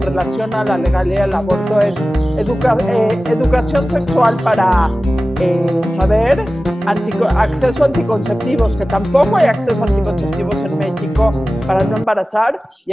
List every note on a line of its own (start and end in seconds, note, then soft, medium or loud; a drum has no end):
0.02 0.17 C3 medium
0.02 0.20 C#3 medium
0.02 pandeiro medium
0.02 tamborim medium
0.02 shaker medium
0.20 0.82 C3 medium
0.20 0.62 C3 medium
0.20 0.37 C3 medium
0.20 0.64 G3 medium
0.20 0.64 C4 medium
0.20 0.64 E4 medium
0.20 pandeiro medium
0.20 tamborim medium
0.20 shaker medium
0.20 surdo medium
0.38 pandeiro soft
0.38 shaker soft
0.52 1.14 C3 medium
0.52 pandeiro medium
0.52 tamborim medium
0.67 1.12 G3 medium
0.67 0.82 C4 medium
0.67 1.12 C4 medium
0.67 1.12 E4 medium
0.67 pandeiro medium
0.67 tamborim medium
0.67 shaker medium
0.85 1.47 G2 medium
0.85 1.27 C3 medium
0.85 pandeiro medium
0.85 shaker medium
0.85 surdo loud
1.02 pandeiro soft
1.02 shaker soft
1.16 1.37 G3 medium
1.16 1.37 C4 medium
1.16 1.37 E4 medium
1.16 pandeiro medium
1.16 tamborim medium
1.31 1.46 G3 medium
1.31 pandeiro medium
1.31 shaker medium
1.49 1.91 C3 loud
1.49 2.11 C3 medium
1.49 1.80 F3 medium
1.49 1.80 G#3 loud
1.49 1.80 G#3 medium
1.49 1.80 C4 medium
1.49 pandeiro medium
1.49 shaker medium
1.49 surdo medium
1.67 pandeiro soft
1.67 tamborim medium
1.67 shaker soft
1.81 1.96 F3 medium
1.81 pandeiro medium
1.81 tamborim medium
1.96 2.10 C3 medium
1.96 2.47 D#3 medium
1.96 2.40 F3 medium
1.96 2.40 G#3 medium
1.96 2.41 C4 medium
1.96 pandeiro medium
1.96 tamborim medium
1.96 shaker medium
2.14 2.55 C3 medium
2.14 2.75 C3 medium
2.14 pandeiro medium
2.14 tamborim medium
2.14 shaker medium
2.14 surdo loud
2.32 pandeiro soft
2.32 shaker soft
2.46 2.63 C#3 medium
2.46 2.65 F3 medium
2.46 2.65 G#3 medium
2.46 2.66 C4 medium
2.46 pandeiro medium
2.60 2.74 C3 medium
2.60 2.78 D#3 medium
2.60 pandeiro medium
2.60 tamborim medium
2.60 shaker medium
2.79 3.20 A#2 medium
2.79 3.40 A#2 medium
2.79 3.09 F3 medium
2.79 3.09 G3 loud
2.79 3.09 A#3 medium
2.79 3.09 D4 medium
2.79 pandeiro medium
2.79 tamborim medium
2.79 shaker medium
2.79 surdo medium
2.96 pandeiro soft
2.96 shaker soft
3.10 3.24 F3 medium
3.10 pandeiro medium
3.10 tamborim medium
3.24 3.76 D#3 medium
3.24 3.69 F3 medium
3.24 3.39 A#3 medium
3.24 3.69 A#3 medium
3.24 3.70 D4 medium
3.24 pandeiro medium
3.24 tamborim medium
3.24 shaker medium
3.43 4.05 F2 medium
3.43 3.84 A#2 medium
3.43 pandeiro medium
3.43 shaker medium
3.43 surdo loud
3.60 pandeiro soft
3.60 shaker soft
3.74 3.88 D3 medium
3.74 4.02 F3 medium
3.74 4.02 A#3 medium
3.74 4.02 D4 medium
3.74 pandeiro medium
3.74 tamborim medium
3.89 4.03 A#2 medium
3.89 4.05 F3 medium
3.89 pandeiro medium
3.89 shaker medium
4.07 4.48 C3 loud
4.07 4.69 C3 medium
4.07 4.37 E3 medium
4.07 4.51 G3 medium
4.07 4.51 C4 medium
4.07 4.52 E4 medium
4.07 pandeiro medium
4.07 shaker medium
4.07 surdo medium
4.25 pandeiro soft
4.25 tamborim medium
4.25 shaker soft
4.39 4.54 C3 medium
4.39 pandeiro medium
4.39 tamborim medium
4.53 5.00 A#2 medium
4.53 4.68 C3 medium
4.53 4.98 G3 medium
4.53 4.99 C4 medium
4.53 4.99 E4 medium
4.53 pandeiro medium
4.53 tamborim medium
4.53 shaker medium
4.71 5.34 G2 medium
4.71 5.12 G3 medium
4.71 pandeiro medium
4.71 tamborim medium
4.71 shaker medium
4.71 surdo loud
4.89 pandeiro soft
4.89 shaker soft
5.03 5.39 C3 medium
5.03 5.23 G3 medium
5.03 5.23 C4 medium
5.03 5.23 E4 medium
5.03 pandeiro medium
5.03 surdo medium
5.17 5.32 G3 medium
5.17 pandeiro medium
5.17 tamborim medium
5.17 shaker medium
5.36 5.77 C3 medium
5.36 5.98 C3 medium
5.36 6.33 E3 medium
5.36 5.80 G3 medium
5.36 5.80 C4 medium
5.36 5.80 E4 medium
5.36 pandeiro medium
5.36 tamborim medium
5.36 shaker medium
5.36 surdo medium
5.53 pandeiro soft
5.53 shaker soft
5.68 pandeiro medium
5.68 tamborim medium
5.68 shaker medium
5.82 6.27 G3 medium
5.82 5.97 C4 medium
5.82 6.27 C4 medium
5.82 6.28 E4 medium
5.82 pandeiro medium
5.82 tamborim medium
5.82 shaker medium
6.00 6.62 G2 medium
6.00 6.41 C3 medium
6.00 pandeiro medium
6.00 shaker medium
6.00 surdo loud
6.18 pandeiro soft
6.18 shaker soft
6.32 6.60 G3 soft
6.32 6.60 C4 soft
6.32 6.61 E4 medium
6.32 pandeiro medium
6.32 tamborim medium
6.47 6.62 E3 medium
6.47 pandeiro medium
6.47 shaker medium
6.65 6.72 F3 loud
6.65 7.06 F3 loud
6.65 7.27 F3 medium
6.65 6.96 G#3 medium
6.65 6.96 C4 medium
6.65 6.96 G4 medium
6.65 pandeiro medium
6.65 shaker medium
6.65 surdo medium
6.82 6.97 G3 medium
6.82 pandeiro soft
6.82 tamborim medium
6.82 shaker soft
6.96 7.11 G#3 medium
6.96 pandeiro medium
6.96 tamborim medium
7.11 7.26 F3 medium
7.11 7.27 G3 medium
7.11 7.56 G#3 medium
7.11 7.56 C4 medium
7.11 7.56 G4 medium
7.11 pandeiro medium
7.11 tamborim medium
7.11 shaker medium
7.29 7.71 C3 medium
7.29 7.91 C3 medium
7.29 7.44 F3 medium
7.29 pandeiro medium
7.29 tamborim medium
7.29 shaker medium
7.29 surdo loud
7.46 7.61 D#3 medium
7.46 pandeiro soft
7.46 shaker soft
7.60 7.74 C#3 medium
7.60 7.80 G#3 medium
7.60 7.81 C4 medium
7.60 7.81 G4 medium
7.60 pandeiro medium
7.75 7.90 B2 medium
7.75 7.91 C3 medium
7.75 pandeiro medium
7.75 tamborim medium
7.75 shaker medium
7.93 8.11 A#2 medium
7.93 8.34 A#2 medium
7.93 8.55 A#2 medium
7.93 8.37 F3 medium
7.93 8.37 G#3 medium
7.93 8.38 C#4 medium
7.93 pandeiro medium
7.93 tamborim medium
7.93 shaker medium
7.93 surdo medium
8.09 8.24 G#2 medium
8.09 pandeiro soft
8.09 shaker soft
8.25 8.86 A#2 medium
8.25 pandeiro medium
8.25 tamborim medium
8.25 shaker medium
8.39 8.85 F3 medium
8.39 8.85 G#3 medium
8.39 8.54 A#3 medium
8.39 8.85 C#4 medium
8.39 pandeiro medium
8.39 tamborim medium
8.39 shaker medium
8.58 9.20 F2 medium
8.58 8.99 A#2 medium
8.58 pandeiro medium
8.58 shaker medium
8.58 surdo loud
8.76 pandeiro soft
8.76 shaker soft
8.90 9.17 F3 medium
8.90 9.17 G#3 medium
8.90 9.18 C#4 medium
8.90 pandeiro medium
8.90 tamborim medium
9.04 9.19 F3 medium
9.04 pandeiro medium
9.04 shaker medium
9.22 9.63 C3 loud
9.22 9.84 C3 medium
9.22 9.53 F3 medium
9.22 9.38 G#3 loud
9.22 9.54 G#3 medium
9.22 9.54 D#4 medium
9.22 pandeiro medium
9.22 shaker medium
9.22 surdo medium
9.40 9.48 A#3 medium
9.40 pandeiro soft
9.40 tamborim medium
9.40 shaker soft
9.54 9.71 C4 medium
9.54 pandeiro medium
9.54 tamborim medium
9.68 9.83 C3 medium
9.68 10.14 F3 medium
9.68 9.90 G#3 medium
9.68 10.14 G#3 medium
9.68 10.14 D#4 medium
9.68 pandeiro medium
9.68 tamborim medium
9.68 shaker medium
9.86 10.28 C3 medium
9.86 10.48 C3 medium
9.86 10.06 G3 loud
9.86 pandeiro medium
9.86 tamborim medium
9.86 shaker medium
9.86 surdo loud
10.04 10.22 F3 medium
10.04 pandeiro soft
10.04 shaker soft
10.18 10.36 D#3 medium
10.18 10.38 F3 medium
10.18 10.38 G#3 medium
10.18 10.38 D#4 medium
10.18 pandeiro medium
10.18 shaker medium
10.33 10.48 C3 medium
10.33 10.51 F3 medium
10.33 pandeiro medium
10.33 tamborim medium
10.33 shaker medium
10.51 10.92 C#3 medium
10.51 11.13 C#3 medium
10.51 10.66 C#3 medium
10.51 10.82 F3 medium
10.51 10.82 G#3 medium
10.51 10.82 D#4 medium
10.51 pandeiro medium
10.51 tamborim medium
10.51 shaker medium
10.51 surdo medium
10.68 10.83 D#3 medium
10.68 pandeiro soft
10.68 shaker soft
10.82 10.99 F3 medium
10.82 pandeiro medium
10.82 tamborim medium
10.82 shaker medium
10.97 11.12 C#3 medium
10.97 11.19 D#3 medium
10.97 11.42 F3 medium
10.97 11.42 G#3 medium
10.97 11.42 D#4 medium
10.97 pandeiro medium
10.97 tamborim medium
10.97 shaker medium
11.15 11.77 G#2 medium
11.15 11.57 C#3 medium
11.15 11.32 C#3 medium
11.15 pandeiro medium
11.15 shaker medium
11.15 surdo loud
11.33 11.49 C3 medium
11.33 pandeiro soft
11.33 shaker soft
11.46 11.63 A#2 medium
11.46 11.74 F3 medium
11.46 11.74 G#3 medium
11.46 11.74 D#4 medium
11.46 pandeiro medium
11.46 tamborim medium
11.46 shaker medium
11.61 11.76 C3 medium
11.61 11.79 C3 medium
11.61 pandeiro medium
11.61 shaker medium
11.80 12.04 A#2 medium
11.80 12.04 A#2 loud
11.80 11.98 C#3 medium
11.80 12.04 F3 medium
11.80 12.04 G#3 medium
11.80 12.04 C#4 medium
11.80 pandeiro medium
11.80 shaker medium
11.80 surdo medium
11.96 12.04 D#3 medium
11.96 pandeiro soft
11.96 tamborim medium
11.96 shaker soft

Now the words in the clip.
relación a la legalidad del aborto es eh, educación sexual para eh, saber, acceso a anticonceptivos, que tampoco hay acceso a anticonceptivos en México para no embarazar y